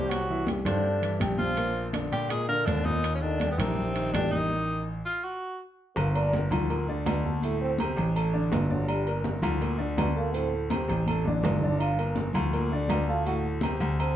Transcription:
Already playing: grand piano C2 C3 C4 C5, trombone G3, tenor saxophone G4
0.10 trombone F#3, tenor saxophone F#4, high conga, high timbale
0.29 grand piano E3 E4 E5, high conga
0.47 grand piano G3 G4 G5, high conga, high timbale
0.65 grand piano G2 C4 C5 C6, trombone D3, tenor saxophone D4, low conga, high timbale
0.83 high conga
1.02 grand piano E3 E4 E5, high conga, high timbale
1.20 grand piano A#1 G3 G4 G5, high conga, high timbale
1.38 trombone F3, tenor saxophone F4, high conga
1.57 grand piano A#2 A#3 A#4, high conga, high timbale
1.75 high conga
1.93 grand piano D3 D4 D5, high conga, high timbale
2.12 grand piano A#2, trombone G3, tenor saxophone G4, high timbale
2.29 grand piano A#2 A#3 A#4, trombone G#3, tenor saxophone G#4, high conga, high timbale
2.48 grand piano D3 D4 D5, trombone A#3, tenor saxophone A#4, high conga
2.66 grand piano D#2, trombone D3, tenor saxophone D4, high conga, high timbale, low timbale
2.85 grand piano A#2 A#3 A#4, trombone D#3, tenor saxophone D#4, high conga
3.04 high conga, high timbale
3.15 trombone C#3, tenor saxophone C#4
3.21 trombone D3, grand piano D#3 D#4 D#5, tenor saxophone D4, high conga
3.40 grand piano G3 G4 G5, high conga, high timbale
3.51 trombone B2, tenor saxophone B3
3.58 grand piano A#1 A#3 A#4 A#5, trombone C3, tenor saxophone C4, low conga, high timbale
3.76 high conga, low conga
3.95 grand piano D#3 D#4 D#5, high conga, high timbale
4.13 grand piano A1 G3 G4 G5, trombone D3, tenor saxophone D4, high conga, high timbale, low timbale
4.30 trombone D#3, tenor saxophone D#4, high conga
5.05 tenor saxophone F4
5.24 tenor saxophone F#4
5.96 grand piano G1, trombone A#3, high conga, low agogo
6.15 grand piano A#3 A#4 A#5, trombone D4, high conga, low agogo
6.33 high conga, low timbale
6.51 grand piano D2 F3 F4 F5, low conga, low agogo
6.69 grand piano A#2 A#3 A#4, high conga, low agogo
6.88 grand piano D3 D4 D5, high conga
7.06 grand piano D2, high conga, low timbale, low agogo
7.24 grand piano A3 A4 A5, high conga
7.42 grand piano A2 A3 A4, trombone A3, high conga, low agogo
7.60 trombone C4, high conga
7.78 grand piano C3 C4 C5, high conga, low timbale, low agogo
7.97 grand piano A1, low agogo
8.15 grand piano A3 A4 A5, high conga, low agogo
8.33 grand piano D3 D4 D5, high conga
8.52 grand piano G1, high conga, low timbale, low agogo
8.70 grand piano D3 D4 D5, trombone F#3, high conga
8.88 trombone G3, high conga, low agogo
9.06 grand piano A#3 A#4 A#5, high conga, low agogo
9.24 high conga, low timbale
9.42 grand piano D2 F3 F4 F5, low conga, low agogo
9.61 grand piano A#2 A#3 A#4, high conga, low agogo
9.78 grand piano D3 D4 D5, high conga
9.97 grand piano D2, high conga, low timbale, low agogo
10.16 grand piano A3 A4 A5, trombone A#3
10.34 grand piano A2 A3 A4, trombone C4, high conga, low agogo
10.53 high conga
10.70 grand piano C3 C4 C5, high conga, low timbale, low agogo
10.88 grand piano A1, low agogo
11.07 grand piano A3 A4 A5, high conga, low agogo
11.25 grand piano A1 D3 D4 D5, high conga
11.43 grand piano G1, low conga, low timbale, low agogo
11.61 grand piano D3 D4 D5, trombone D4, low conga
11.80 trombone F4, high conga, low agogo
11.98 grand piano A#3 A#4 A#5, high conga, low agogo
12.16 high conga, low timbale
12.33 grand piano D2 F3 F4 F5, low conga, low agogo
12.51 grand piano A#2 A#3 A#4, high conga, low agogo
12.70 grand piano D3 D4 D5, high conga
12.88 grand piano D2, high conga, low timbale, low agogo
13.08 grand piano A3 A4 A5, trombone F4
13.25 grand piano A2 A3 A4, trombone F#4, high conga, low agogo
13.43 high conga
13.61 grand piano C3 C4 C5, high conga, low timbale, low agogo
13.80 grand piano D2, low agogo
13.99 grand piano A3 A4 A5, trombone C4, high conga, low agogo

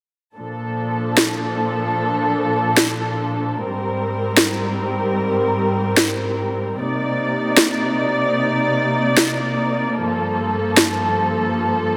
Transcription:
0.37 string section A#2 F3 D4 A4
1.17 snare
2.77 snare
3.57 string section G#2 G3 C4 A#4
4.37 snare
5.97 snare
6.77 string section C3 A#3 D#4 D5
7.57 snare
9.17 snare
9.97 string section G2 F3 A4
10.77 snare

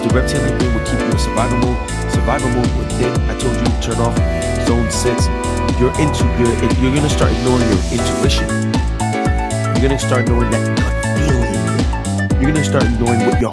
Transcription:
0.09 fingered electric bass D2, string machine A3 A4, electric grand piano B3 D4 F4 A4 B4, flute D5, kick, closed hi-hat
0.35 fingered electric bass A1, open hi-hat
0.48 closed hi-hat
0.60 fingered electric bass D2, flute C#5, kick, snare, closed hi-hat
0.86 fingered electric bass A1, open hi-hat
0.99 electric grand piano B3 D4 F4 A4 D5, closed hi-hat
1.12 fingered electric bass D2, flute B4, kick, closed hi-hat
1.37 fingered electric bass A1, open hi-hat
1.51 closed hi-hat
1.62 fingered electric bass D2, kick, snare, closed hi-hat
1.88 fingered electric bass A1, flute A4, open hi-hat
2.02 closed hi-hat
2.13 fingered electric bass D2, electric grand piano B3 D4 F4 A4 D5, kick, closed hi-hat
2.39 fingered electric bass A1, open hi-hat
2.52 closed hi-hat
2.64 fingered electric bass D2, kick, snare, closed hi-hat
2.90 fingered electric bass A1, open hi-hat
3.02 electric grand piano B3 D4 F4 A4 D5, closed hi-hat
3.15 fingered electric bass D2, kick, closed hi-hat
3.41 fingered electric bass A1, open hi-hat
3.54 closed hi-hat
3.65 fingered electric bass D2, kick, snare, closed hi-hat
3.91 fingered electric bass A1, open hi-hat
4.05 closed hi-hat
4.16 fingered electric bass E2, electric grand piano B3 E4 F#4 G4 D5, flute E5, kick, closed hi-hat, riser
4.42 fingered electric bass E1, open hi-hat
4.55 closed hi-hat
4.67 fingered electric bass E2, flute C#5, kick, snare, closed hi-hat
4.93 fingered electric bass E1, flute B4, open hi-hat
5.05 electric grand piano B3 E4 F#4 G4 D5, closed hi-hat
5.18 fingered electric bass E2, kick, closed hi-hat
5.44 fingered electric bass E1, open hi-hat
5.57 closed hi-hat
5.68 fingered electric bass E2, kick, snare, closed hi-hat
5.94 fingered electric bass E1, open hi-hat
6.08 closed hi-hat
6.19 fingered electric bass E2, electric grand piano B3 E4 F#4 G4 D5, kick, closed hi-hat
6.45 fingered electric bass E1, open hi-hat
6.59 closed hi-hat
6.70 fingered electric bass E2, kick, snare, closed hi-hat
6.96 fingered electric bass E1, open hi-hat
7.10 electric grand piano B3 E4 F#4 G4 D5, kick, closed hi-hat
7.22 fingered electric bass E2, kick, closed hi-hat
7.34 snare
7.47 fingered electric bass E1, open hi-hat
7.60 electric grand piano B3 E4 F#4 G4 D5, closed hi-hat
7.72 fingered electric bass E2, kick, snare, closed hi-hat
7.98 fingered electric bass E1, electric grand piano B3 E4 F#4 G4 E5, open hi-hat
8.11 closed hi-hat
8.23 fingered electric bass A1, electric grand piano A3 C#4 E4 G4 C#5, kick, closed hi-hat
8.37 clean electric guitar A4, closed hi-hat
8.49 fingered electric bass A2, clean electric guitar C#5, open hi-hat
8.62 closed hi-hat
8.74 fingered electric bass A1, clean electric guitar A5, kick, snare, closed hi-hat
8.88 closed hi-hat
9.00 fingered electric bass A2, flute F#5, clean electric guitar A5, open hi-hat
9.12 electric grand piano A3 C#4 E4 G4 C#5, closed hi-hat
9.25 fingered electric bass A1, clean electric guitar A4, kick, closed hi-hat
9.38 clean electric guitar A5, closed hi-hat
9.50 fingered electric bass A2, flute E5, open hi-hat
9.64 clean electric guitar A4, closed hi-hat
9.75 fingered electric bass A1, kick, snare, closed hi-hat
9.89 clean electric guitar A5, closed hi-hat
10.01 fingered electric bass A2, flute C#5, open hi-hat
10.15 clean electric guitar E5, closed hi-hat
10.26 fingered electric bass A1, electric grand piano A3 C#4 E4 G4 C#5, flute B4, kick, closed hi-hat
10.40 clean electric guitar A4, closed hi-hat
10.52 fingered electric bass A2, flute C#5, clean electric guitar C#5, open hi-hat
10.65 closed hi-hat
10.77 fingered electric bass A1, clean electric guitar A5, kick, snare, closed hi-hat
10.91 closed hi-hat
11.03 fingered electric bass A2, clean electric guitar A5, open hi-hat
11.16 electric grand piano A3 C#4 E4 G4 C#5, kick, closed hi-hat
11.28 fingered electric bass A1, clean electric guitar A4, kick, closed hi-hat
11.42 clean electric guitar A5, closed hi-hat
11.54 fingered electric bass A2, open hi-hat
11.67 clean electric guitar A4, open hi-hat
11.79 fingered electric bass A1, kick, snare, closed hi-hat
11.93 clean electric guitar A5, closed hi-hat
12.05 fingered electric bass G2, open hi-hat
12.18 clean electric guitar D5, closed hi-hat
12.30 fingered electric bass G1, electric grand piano G3 B3 D4 B4, kick, closed hi-hat
12.44 clean electric guitar G4, closed hi-hat
12.55 fingered electric bass G2, clean electric guitar B4, open hi-hat
12.69 closed hi-hat
12.80 fingered electric bass G1, clean electric guitar G5, kick, snare, closed hi-hat
12.95 closed hi-hat
13.06 fingered electric bass G2, flute F#5, clean electric guitar G5, open hi-hat
13.19 electric grand piano G3 B3 D4 B4, closed hi-hat
13.32 fingered electric bass G1, clean electric guitar G4, kick, closed hi-hat

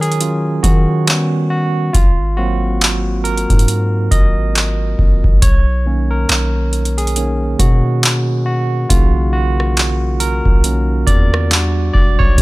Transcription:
Already playing: 808-style bass D#3, tine electric piano F#3 C#4 F4 A#4 C#5
0.01 tine electric piano G#4, closed hi-hat
0.12 closed hi-hat
0.20 tine electric piano F#3 C#4 F4, closed hi-hat
0.63 808-style bass D#3, tine electric piano F#4, kick, closed hi-hat
1.07 tine electric piano G3 B3 C#4, clap, closed hi-hat
1.50 tine electric piano F#4
1.93 808-style bass G#1, tine electric piano F4, kick, closed hi-hat
2.37 tine electric piano F#3 A#3 C4 F#4
2.81 clap, closed hi-hat
3.24 tine electric piano A#4, closed hi-hat
3.38 closed hi-hat
3.50 808-style bass G#2, kick, closed hi-hat
3.59 closed hi-hat
3.68 closed hi-hat
4.11 808-style bass G#1, tine electric piano D#5, kick, closed hi-hat
4.55 clap, closed hi-hat
4.99 808-style bass G#1, kick
5.24 808-style bass G#1, kick
5.42 808-style bass B1, tine electric piano C#5, kick, closed hi-hat
5.86 tine electric piano D#3 A#3 C#4
6.11 tine electric piano A#4
6.29 808-style bass B1, clap, closed hi-hat
6.73 closed hi-hat
6.85 closed hi-hat
6.98 tine electric piano G#4, closed hi-hat
7.07 closed hi-hat
7.16 tine electric piano D#3 A#3 C#4, closed hi-hat
7.59 808-style bass B2, tine electric piano F#4, kick, closed hi-hat
8.03 clap, closed hi-hat
8.46 tine electric piano F#4
8.89 808-style bass B1, tine electric piano C#3 D#3 A#3 F4, kick, closed hi-hat
9.33 tine electric piano F#4
9.60 cross-stick
9.77 clap, closed hi-hat
10.20 tine electric piano A#4, closed hi-hat
10.46 808-style bass B1, kick
10.64 tine electric piano D#3 A#3 C#4, closed hi-hat
11.07 808-style bass E2, tine electric piano D5, kick, closed hi-hat
11.34 cross-stick
11.51 tine electric piano G3 D4 F#4, clap, closed hi-hat
11.93 808-style bass E1, tine electric piano D5, kick
12.19 808-style bass B1, tine electric piano C#5, kick
12.38 808-style bass D#2, tine electric piano F#3 C#4, kick, closed hi-hat

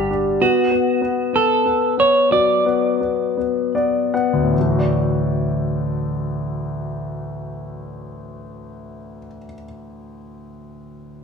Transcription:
Already playing: fingered electric bass G1, grand piano D3 G3 D4, clean electric guitar G4
0.11 grand piano D4
0.41 grand piano B3, clean electric guitar F#4
0.71 grand piano B3
1.02 grand piano B3
1.33 grand piano B3, clean electric guitar A4
1.66 grand piano B3
1.98 grand piano B3, clean electric guitar C#5
2.32 grand piano F#3, clean electric guitar D5
2.66 grand piano B3
3.01 grand piano B3
3.37 grand piano B3
3.75 grand piano B3 D5
4.14 grand piano B3 F#5
4.33 grand piano D2
4.43 grand piano A2
4.52 grand piano E3
4.60 grand piano A3
4.69 grand piano F#4
4.79 grand piano D5

